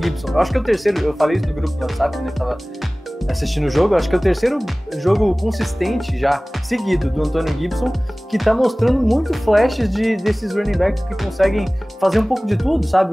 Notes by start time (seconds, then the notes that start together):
Already playing: A1 D4 A4 C5, impact
0.00 C4 D4 E4 F4 G4 A4 E5, kick, cross-stick, clap, closed hi-hat
0.27 A1 C4 D4 E4 F4 A4 C5, open hi-hat, shaker
0.42 cross-stick, shaker
0.50 kick, closed hi-hat, shaker
0.65 G1, cross-stick
0.73 open hi-hat, shaker
0.88 closed hi-hat, shaker
0.96 kick, clap, closed hi-hat, shaker
1.19 A4, open hi-hat, shaker
1.35 A2, closed hi-hat, shaker
1.43 G1 D5, kick, closed hi-hat
1.58 D2
1.67 open hi-hat, shaker
1.81 A#4, shaker
1.90 A#3 D4 F4 G4 A4, kick, cross-stick, clap, closed hi-hat, shaker
2.13 C2 C4 D4 D#4 F4 G4 C5 D5, open hi-hat, shaker
2.28 cross-stick, shaker
2.36 kick, closed hi-hat, shaker
2.51 A#1, cross-stick
2.60 open hi-hat, shaker
2.75 closed hi-hat, shaker
2.83 kick, clap, closed hi-hat, shaker
3.06 A#4, open hi-hat, shaker
3.21 G1, closed hi-hat, shaker
3.29 D2 G4 E5, kick, closed hi-hat, shaker
3.44 A1
3.53 open hi-hat, shaker
3.67 C5, shaker
3.76 C4 D4 E4 F4 A4, kick, cross-stick, clap, closed hi-hat, shaker
3.99 A1 C4 D4 E4 F4 A4 E5, open hi-hat, shaker
4.14 cross-stick, shaker
4.22 kick, closed hi-hat, shaker
4.37 G1, cross-stick
4.46 open hi-hat, shaker
4.60 closed hi-hat, shaker
4.68 kick, clap, closed hi-hat, shaker
4.92 C5, open hi-hat, shaker
5.07 A2, closed hi-hat, shaker
5.15 G1 G4 F5, kick, closed hi-hat, shaker
5.25 C5
5.30 D2
5.39 open hi-hat, shaker
5.49 F5 A#5
5.53 D5, shaker
5.62 A#3 D4 F4 G4 A4, kick, cross-stick, clap, closed hi-hat, shaker
5.84 C2 C4 D4 D#4 G4 C5 F5, open hi-hat, shaker
6.00 cross-stick, shaker
6.08 kick, closed hi-hat, shaker
6.23 A#1, cross-stick
6.32 open hi-hat, shaker
6.47 closed hi-hat, shaker
6.55 kick, clap, closed hi-hat, shaker
6.78 A#5, open hi-hat, shaker
6.93 G1, closed hi-hat, shaker
7.01 D2 C5, kick, closed hi-hat, shaker
7.16 A1
7.25 open hi-hat, shaker
7.40 A4, shaker
7.48 C4 D4 E4 F4 A4, kick, cross-stick, clap, closed hi-hat, shaker
7.71 A1 C4 D4 E4 F4 A4 C5, open hi-hat, shaker
7.86 cross-stick, shaker
7.94 kick, closed hi-hat, shaker
8.09 G1, cross-stick
8.18 open hi-hat, shaker
8.32 closed hi-hat, shaker
8.41 kick, clap, closed hi-hat, shaker
8.64 A4, open hi-hat, shaker
8.79 A2, closed hi-hat, shaker
8.87 G1 G4 D5, kick, closed hi-hat, shaker
9.02 D2
9.11 C5, open hi-hat, shaker
9.21 F5 A#5, shaker
9.26 A#4
9.34 A#3 D4 F4 G4 A4, kick, cross-stick, clap, closed hi-hat, shaker
9.57 C2 C4 D4 D#4 G4 C5 D5, open hi-hat, shaker
9.72 cross-stick, shaker
9.80 kick, closed hi-hat, shaker
9.95 A#1, cross-stick
10.03 open hi-hat, shaker
10.18 closed hi-hat, shaker
10.27 kick, clap, closed hi-hat, shaker
10.49 A#4, open hi-hat, shaker
10.65 G1, closed hi-hat, shaker
10.73 D2 C5, kick, closed hi-hat, shaker
10.88 A1
10.97 open hi-hat, shaker
11.12 A4, shaker
11.20 C4 D4 E4 F4 A4, kick, cross-stick, clap, closed hi-hat, shaker
11.43 A1 C4 D4 E4 F4 A4 C5, open hi-hat, shaker
11.58 cross-stick, shaker
11.67 kick, closed hi-hat, shaker
11.81 G1, cross-stick
11.90 open hi-hat, shaker
12.05 closed hi-hat, shaker
12.12 kick, clap, closed hi-hat, shaker
12.36 A4, open hi-hat, shaker
12.51 A2, closed hi-hat, shaker
12.60 G1 G4 A#4, kick, closed hi-hat, shaker
12.74 D2
12.83 open hi-hat, shaker